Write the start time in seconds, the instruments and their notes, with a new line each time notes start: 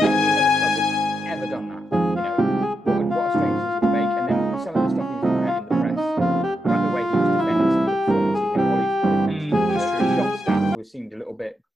0.01 upright piano G#1 G#2 D#3 G#3 C4 G#4, violin section G#5
1.92 upright piano F2 D#3 F3 G#3 C4 F4, bandoneon G#4
2.16 bandoneon F4
2.38 upright piano C2 C3 D#3 G#3 C4 F4, bandoneon G4
2.62 bandoneon G#4
2.86 upright piano C#2 C#3 F3 G#3 F4, bandoneon G4
3.11 bandoneon F4
3.34 upright piano G#1 G#2 C#3 F3 G#3 F4
3.82 upright piano C#2 C#3 G#3 A#3 F4, bandoneon F4
4.28 upright piano C#2 C#3 G#3 A#3 F4, bandoneon D#4
4.53 bandoneon C#4
4.75 upright piano C2 C3 D#3 A3 C4 F4, bandoneon C4
4.99 bandoneon C#4
5.23 upright piano C2 C3 D#3 A3 C4 F4, bandoneon D#4
5.47 bandoneon F4
5.70 upright piano A#1 A#2 C#3 A#3 C4 F4, bandoneon C#4
5.97 bandoneon D#4
6.17 upright piano F1 F2 C#3 A#3 C4 F4, bandoneon F4
6.43 bandoneon G4
6.65 upright piano A#1 A#2 D3 G3 A#3 G4, bandoneon F4
7.13 upright piano A#1 A#2 D3 G3 A#3 G4
7.39 upright piano A1, bandoneon E4
7.49 upright piano A#1
7.55 upright piano B1
7.59 upright piano C2 C3 E3 G3 C4 G4
7.87 bandoneon G4
8.07 upright piano G1 G2 E3 G3 C4 G4, bandoneon A#4
8.34 bandoneon G#4
8.55 upright piano C2 C3 E3 G3 C4 G4, bandoneon G4
9.03 upright piano G1 G2 E3 G3 C4 G4
9.52 upright piano F2 F3 G#3 C4 G4, bandoneon G#4, violin section G#5
9.69 bandoneon G4
9.75 bandoneon F4
10.00 upright piano C2 C3 F3 G#3 C4 G4, bandoneon G4
10.23 bandoneon G#4
10.46 upright piano G1 G2 D#3 G3 A#3 G4, bandoneon G4, violin section G5
10.72 bandoneon F4